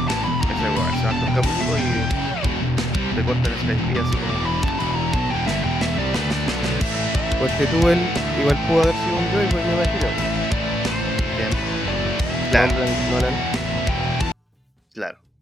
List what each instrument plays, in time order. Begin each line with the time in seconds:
0.08 picked electric bass A1, distorted electric guitar A2 E3, lead electric guitar A5, snare, china
0.24 picked electric bass E1, distorted electric guitar E2 B2, lead electric guitar B5
0.41 picked electric bass E1, distorted electric guitar E2 B2, lead electric guitar A#5, kick
0.58 picked electric bass D2, distorted electric guitar D3 A3, lead electric guitar A5
0.75 picked electric bass E1, distorted electric guitar E2 B2, lead electric guitar B5, china
0.92 picked electric bass E1, distorted electric guitar E2 B2, lead electric guitar G5
1.08 picked electric bass E1, distorted electric guitar E2 B2, lead electric guitar A5
1.25 picked electric bass E1, distorted electric guitar E2 B2, lead electric guitar G5
1.43 picked electric bass E1, distorted electric guitar E2 B2, lead electric guitar A5, kick, china, crash
1.60 picked electric bass E1, distorted electric guitar E2 B2, lead electric guitar E5
1.76 picked electric bass E1, distorted electric guitar E2 B2, lead electric guitar G5
1.93 picked electric bass E1, distorted electric guitar E2 B2
2.10 picked electric bass F#1, distorted electric guitar F#2 C#3, kick, china
2.27 muted distorted electric guitar stroke, muted picked electric bass stroke
2.44 picked electric bass E1, distorted electric guitar E2 B2, kick
2.61 picked electric bass E1, distorted electric guitar E2 B2
2.78 picked electric bass E1, distorted electric guitar E2 B2, snare, china
2.94 picked electric bass C2, distorted electric guitar C3 G3, kick
3.11 picked electric bass E1, distorted electric guitar E2 B2
3.28 picked electric bass E1, distorted electric guitar E2 B2
3.44 picked electric bass B1, distorted electric guitar B2 F#3, kick, china
3.61 picked electric bass E1, distorted electric guitar E2 B2
3.78 picked electric bass E1, distorted electric guitar E2 B2
3.95 picked electric bass E1, distorted electric guitar E2 B2, lead electric guitar D6
4.12 picked electric bass B1, distorted electric guitar B2 F#3, kick, china
4.29 picked electric bass E1, distorted electric guitar E2 B2 E3, lead electric guitar D6
4.46 lead electric guitar B5
4.62 picked electric bass F#1, distorted electric guitar F#2 C#3, lead electric guitar A5, kick
4.79 picked electric bass E1, distorted electric guitar E2 B2 E3, lead electric guitar B5, china
4.95 lead electric guitar A#5
5.13 picked electric bass B1, distorted electric guitar B2 F#3, lead electric guitar A5, kick
5.30 picked electric bass E1, distorted electric guitar E2 B2, lead electric guitar G5
5.47 picked electric bass G1, distorted electric guitar G2 D3, lead electric guitar E5, snare
5.64 picked electric bass E1, distorted electric guitar E2 B2 E3, lead electric guitar G5
5.81 lead electric guitar E5, snare
5.97 picked electric bass C2, distorted electric guitar C3 G3, lead electric guitar D5
6.14 picked electric bass D2, distorted electric guitar D3 A3 D4, lead electric guitar B4, snare
6.31 lead electric guitar D5, snare
6.48 picked electric bass B1, distorted electric guitar B2 F#3 B3, lead electric guitar A4 D5, snare
6.64 snare
6.81 picked electric bass A1, distorted electric guitar A2 E3 A3, lead electric guitar E5, kick, crash
7.14 picked electric bass A1, distorted electric guitar A2 E3 A3, lead electric guitar E5, kick
7.32 kick
7.47 picked electric bass E1, distorted electric guitar A2 E3 A3, crash
7.63 lead electric guitar D5
7.81 distorted electric guitar A2 E3 A3, lead electric guitar F#5, kick
8.15 picked electric bass D2, distorted electric guitar A2 E3 A3, lead electric guitar E5, snare, crash
8.49 picked electric bass A1, distorted electric guitar A2 E3 A3, lead electric guitar G5, kick
8.83 distorted electric guitar A2 E3 A3, picked electric bass A2, lead electric guitar A5, kick, crash
9.17 picked electric bass A1, distorted electric guitar A2 E3 A3, lead electric guitar F#5
9.50 picked electric bass A1, distorted electric guitar A2 E3 A3, lead electric guitar E5, kick, crash
9.84 picked electric bass A1, distorted electric guitar A2 E3 A3, kick
10.01 kick
10.18 picked electric bass A1, distorted electric guitar A2 E3 A3, crash
10.52 picked electric bass A1, distorted electric guitar A2 E3 A3, lead electric guitar D5, kick
10.85 picked electric bass A1, distorted electric guitar A2 E3 A3, lead electric guitar C5, snare, crash
11.18 picked electric bass E1, distorted electric guitar A2 E3 A3, kick
11.51 picked electric bass A1, distorted electric guitar A2 E3 A3, lead electric guitar B4, kick, crash
11.86 picked electric bass F#1, distorted electric guitar A2 E3 A3, lead electric guitar D5
12.19 picked electric bass E1, distorted electric guitar E2 B2 E3, lead electric guitar E5, kick, crash
12.53 picked electric bass E1, distorted electric guitar E2 B2 E3, lead electric guitar E5, kick
12.70 kick
12.86 picked electric bass B1, distorted electric guitar E2 B2 E3, crash
13.19 distorted electric guitar E2 B2 E3, lead electric guitar F#5, kick
13.54 picked electric bass A1, distorted electric guitar E2 B2 E3, lead electric guitar E5, snare, crash
13.86 picked electric bass E1, distorted electric guitar E2 B2 E3, lead electric guitar G5, kick
14.19 distorted electric guitar E2 B2 E3, picked electric bass E2, lead electric guitar A5, kick, crash